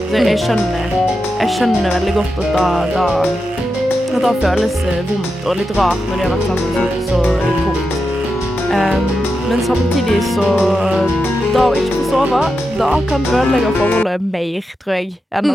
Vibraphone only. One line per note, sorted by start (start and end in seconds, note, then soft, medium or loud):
0.08 0.23 C#5 medium
0.25 0.40 D#5 medium
0.41 0.92 F5 medium
0.92 1.08 F#5 loud
1.08 1.42 G#5 loud
1.42 1.72 F#5 medium
1.75 2.21 F5 medium
2.42 2.88 D#5 loud
2.92 3.26 C#5 medium
3.25 3.56 F5 medium
3.75 4.87 C5 medium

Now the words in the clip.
Så jeg, Mm. jeg skjønner Jeg skjønner veldig godt at da, da At da føles eh, vondt og litt rart når de har vært sammen så, så kort. Um, men samtidig så da å ikke få sove, da kan ødelegge forholdet mer, tror jeg, enn Mm.